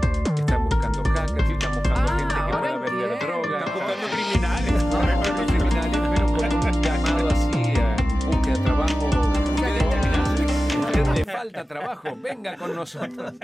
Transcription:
Already playing: A4 D5
0.02 D2 C5, kick, closed hi-hat
0.14 closed hi-hat
0.25 D3, closed hi-hat
0.37 closed hi-hat
0.48 D2 A4, kick, closed hi-hat
0.71 G1 A#4, kick, closed hi-hat
0.82 closed hi-hat
0.94 closed hi-hat
1.05 G1 D5, kick, closed hi-hat
1.16 closed hi-hat
1.28 D2, closed hi-hat
1.39 G1 C5, kick
1.62 D5, clap, closed hi-hat
1.73 closed hi-hat
1.84 G1 C5, kick, closed hi-hat
1.96 G1, kick, closed hi-hat
2.07 A#4, closed hi-hat
2.19 closed hi-hat
2.30 D5, closed hi-hat
2.52 A#4
2.87 D5
3.21 C5
3.44 D5, reverse cymbal
3.66 C5
4.12 A#4
4.35 A#1 A#3 C4 F4 A#4 F5, kick, closed hi-hat, crash, impact
4.46 closed hi-hat
4.57 closed hi-hat
4.68 A#1 D4, kick, closed hi-hat
4.80 closed hi-hat
4.91 closed hi-hat
5.03 A#1 C4, kick
5.25 D4, clap, closed hi-hat
5.37 closed hi-hat
5.48 A#1 C4, kick, closed hi-hat
5.60 A#1, kick, closed hi-hat
5.71 A#3, closed hi-hat
5.82 closed hi-hat
5.93 D4, closed hi-hat
6.16 A#1 A#3 F5, kick, closed hi-hat
6.28 closed hi-hat
6.39 closed hi-hat
6.51 D4, closed hi-hat
6.62 A#1, closed hi-hat
6.73 closed hi-hat
6.84 C4, clap, open hi-hat
7.07 D4, clap, closed hi-hat
7.19 closed hi-hat
7.30 A#1 C4, kick, closed hi-hat
7.41 closed hi-hat
7.53 A#2, closed hi-hat
7.64 closed hi-hat
7.75 A#1 A#3, kick, closed hi-hat
7.98 C2 D#3 C4 G4 D5, kick, closed hi-hat
8.10 closed hi-hat
8.21 closed hi-hat
8.32 C2 D#4, kick, closed hi-hat
8.44 closed hi-hat
8.55 G2, closed hi-hat
8.66 C2 D4, kick
8.89 D#4, clap, closed hi-hat
9.00 closed hi-hat
9.12 C2 D4, kick, closed hi-hat
9.23 kick, closed hi-hat
9.35 C4, closed hi-hat
9.46 closed hi-hat
9.57 D#4, closed hi-hat
9.80 C2 C4 A4, kick, closed hi-hat
9.91 closed hi-hat
10.03 D#2, kick, closed hi-hat
10.14 D4, closed hi-hat
10.25 C2, closed hi-hat
10.37 closed hi-hat
10.48 C4, open hi-hat
10.71 D4, clap, closed hi-hat
10.82 closed hi-hat
10.94 C3 C4, kick, closed hi-hat
11.05 closed hi-hat
11.16 C2, closed hi-hat

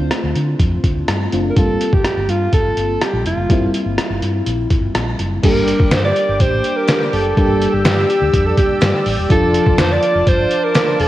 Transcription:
Already playing: A3 C4 D4 F4
0.11 cross-stick, closed hi-hat
0.24 D2
0.36 D3, closed hi-hat
0.59 F2, kick, closed hi-hat
0.84 D2, kick, closed hi-hat
1.08 G2, cross-stick, closed hi-hat
1.32 F#1 A3 C4 D4 F4, closed hi-hat
1.50 A#4
1.56 G1 G3 A#3 C4 F4 A4, kick, closed hi-hat
1.81 closed hi-hat
1.93 G1 G4, kick
2.04 cross-stick, closed hi-hat
2.17 G1
2.28 G2 F4, closed hi-hat
2.53 G1 A4, kick, closed hi-hat
2.77 G1, closed hi-hat
3.01 G4, cross-stick, closed hi-hat
3.13 A#1
3.25 F1 F4, closed hi-hat
3.37 F#1
3.49 G1 G3 A#3 C4 E4, kick, closed hi-hat
3.74 closed hi-hat
3.86 G1
3.98 cross-stick, closed hi-hat
4.10 G1
4.22 G2, closed hi-hat
4.47 A#1, closed hi-hat
4.70 G1, kick, closed hi-hat
4.95 A#1, cross-stick, closed hi-hat
5.19 F#1, closed hi-hat
5.43 G1 G3 A#3 D4 G4 A#4 D5 G5 D6, kick, closed hi-hat, crash
5.68 closed hi-hat
5.80 G1, kick
5.91 G2 C5, snare, clap, closed hi-hat
6.05 D5
6.16 closed hi-hat
6.29 G1
6.40 A1 C5, kick, closed hi-hat
6.64 closed hi-hat
6.77 A#4
6.88 snare, clap, closed hi-hat
7.06 A#4
7.13 F#1 A4, open hi-hat
7.36 G1 G3 A#3 D4 G4 E6, kick, closed hi-hat
7.61 closed hi-hat
7.73 G1 G4
7.85 G2, snare, clap, closed hi-hat
8.10 G4, closed hi-hat
8.21 D2
8.33 F2, kick, closed hi-hat
8.46 A4
8.57 G4, kick, closed hi-hat
8.82 G2, snare, clap, closed hi-hat
9.06 A1, open hi-hat
9.19 E1
9.29 F1 F3 D4 F4 A4 A5 D6, kick, closed hi-hat
9.55 closed hi-hat
9.67 F1, kick
9.78 F2 C5, snare, clap, closed hi-hat
9.92 D5
10.03 closed hi-hat
10.15 F1
10.27 G1 C5, kick, closed hi-hat
10.51 closed hi-hat
10.64 A#4
10.75 snare, clap, closed hi-hat
11.00 E1 A4, open hi-hat

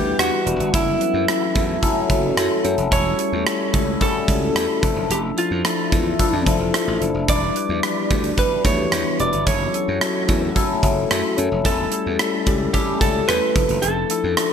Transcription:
Already playing: D2 E3 G3 B3 D4 E4 G4 B4 F#5
0.19 E2 G3 D4 E4 F#4 B4, cross-stick, closed hi-hat
0.45 E1 G3 D4 E4 B4, closed hi-hat
0.59 G1, closed hi-hat
0.73 F#1 F#3 A3 C#4 E4 F#4 A4, kick, closed hi-hat
1.00 F#3 C#4 E4 B4, closed hi-hat
1.14 F#2
1.28 F#3 C#4 E4 A4, cross-stick, closed hi-hat
1.55 E2 F#3 C#4 E4 A4, kick, closed hi-hat
1.82 F#3 C#4 E4 A4, kick, closed hi-hat
2.10 F#1 F#3 C#4 E4 A4, kick, closed hi-hat
2.37 F#2 F#3 C#4 E4 A4, cross-stick, closed hi-hat
2.64 F#2 F#3 C#4 E4 A4, closed hi-hat
2.78 F1, closed hi-hat
2.91 E1 G3 C#4 E4 G4 A4 C#5, kick, closed hi-hat
3.18 G3 C#4 E4 A4, closed hi-hat
3.33 E2
3.46 G3 C#4 E4 A4, cross-stick, closed hi-hat
3.73 C#2 G3 C#4 E4 A4, kick, closed hi-hat
4.00 G3 C#4 E4 F#4 A4, kick, closed hi-hat
4.27 C#2 G3 C#4 E4 A4, kick, closed hi-hat
4.54 E2 G3 C#4 E4 A4, cross-stick, closed hi-hat
4.82 F1 F3 D4 E4 A4 E5, kick, closed hi-hat
4.96 F#1
5.10 F1 G4, closed hi-hat
5.37 F3 D4 E4 F4 A4, closed hi-hat
5.51 F2
5.64 F3 D4 E4 A4, cross-stick, closed hi-hat
5.92 E2 F3 D4 E4 A4, kick, closed hi-hat
6.19 F3 D4 E4 A4, kick, closed hi-hat
6.33 F2
6.46 F1 F3 D4 E4 A4, kick, closed hi-hat
6.60 F1
6.73 F3 D4 E4 A4, cross-stick, closed hi-hat
6.88 A1
7.01 F#1 F3 D4 E4 A4, closed hi-hat
7.14 F1
7.28 E1 E3 G3 B3 D4 E4 F#4 G4 B4 D5, kick, closed hi-hat
7.56 G3 D4 E4 B4, closed hi-hat
7.69 E2
7.83 G3 D4 E4 B4, cross-stick, closed hi-hat
8.10 D2 G3 D4 E4 D5, kick, closed hi-hat
8.24 closed hi-hat
8.37 G3 D4 E4 B4, kick, closed hi-hat
8.65 D2 G3 D4 E4 B4 C#5, kick, closed hi-hat
8.92 E2 G3 D4 E4 B4, cross-stick, closed hi-hat
9.19 E1 G3 D4 E4 B4 D5, closed hi-hat
9.33 G1, closed hi-hat
9.46 F#1 F#3 A3 C#4 E4 A4 C#5, kick, closed hi-hat
9.74 F#3 C#4 E4 A4, closed hi-hat
9.88 F#2
10.01 F#3 C#4 E4 A4, cross-stick, closed hi-hat
10.28 E2 F#3 C#4 E4 A4, kick, closed hi-hat
10.55 F#3 C#4 E4 A4, kick, closed hi-hat
10.83 F#1 F#3 C#4 E4 A4, kick, closed hi-hat
11.10 F#2 F#3 C#4 E4 A4, cross-stick, closed hi-hat
11.37 F#2 F#3 C#4 E4 A4, closed hi-hat
11.52 F1
11.65 E1 G3 A3 C#4 E4 G4 A4, kick, closed hi-hat
11.92 G3 C#4 E4 A4, closed hi-hat
12.06 E2
12.19 G3 C#4 E4 A4, cross-stick, closed hi-hat
12.46 C#2 G3 C#4 E4 G4, kick, closed hi-hat
12.73 G3 C#4 E4 G4 A4, kick, closed hi-hat
13.01 C#2 G3 C#4 E4 A4, kick, closed hi-hat
13.28 E2 G3 C#4 E4 A4 B4, cross-stick, closed hi-hat
13.55 F1 F3 D4 E4 A4, kick, closed hi-hat
13.69 F#1, closed hi-hat
13.82 F1 A4, closed hi-hat
14.10 F3 D4 E4 A4, closed hi-hat
14.24 F2
14.37 F3 D4 E4 A4, cross-stick, closed hi-hat

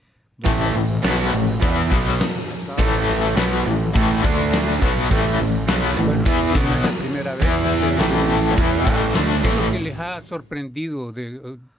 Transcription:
0.45 A1 A2 E3 A3, kick, open hi-hat
0.74 A1 A2 E3, open hi-hat
1.02 B1 B2 F#3 B3, snare, open hi-hat
1.32 A1 A2 E3, open hi-hat
1.62 E2 E3 B3 E4, kick, open hi-hat
1.90 B1 B2 F#3 B3, kick, open hi-hat
2.21 snare, open hi-hat
2.35 snare
2.50 open hi-hat
2.78 A1 A2 E3 A3, kick, open hi-hat
3.08 snare, open hi-hat
3.36 B1 B2 F#3 B3, snare, open hi-hat
3.66 A1 A2 E3, open hi-hat
3.93 A1 A2 E3 A3, kick, open hi-hat
4.22 D2 D3 A3 D4, kick, open hi-hat
4.53 snare, open hi-hat
4.69 snare
4.81 B1 B2 F#3 B3, kick, open hi-hat
5.10 A1 A2 E3 A3, kick, open hi-hat
5.39 A1 A2 E3, open hi-hat
5.68 B1 B2 F#3 B3, snare, open hi-hat
5.97 A1 A2 E3, open hi-hat
6.25 E2 E3 B3 E4, kick, open hi-hat
6.55 B1 B2 F#3 B3, kick, open hi-hat
6.84 snare, open hi-hat
7.13 open hi-hat
7.41 E2 E3 B3 E4, kick, open hi-hat
7.71 snare, open hi-hat
7.99 A1 A2 E3 A3, snare, open hi-hat
8.30 open hi-hat
8.57 E2 E3 B3 E4, kick, open hi-hat
8.86 A1 A2 E3 A3, kick, open hi-hat
9.14 D2 D3 A3 D4, snare, open hi-hat
9.42 A1 A2 E3 A3, kick, crash

